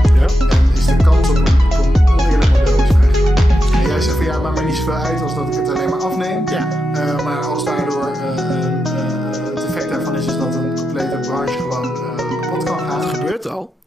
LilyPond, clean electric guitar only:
\new Staff \with { instrumentName = "Clean electric guitar" } { \time 4/4 \key b \major \tempo 4 = 126 r1 | r1 | b'4. ais'4 fis'4. | fis'4. fis'4. b'4 |
gis'4. fis'4 dis'4. | dis'4. e'4. fis'4 | b'4. ais'4 fis'4. | }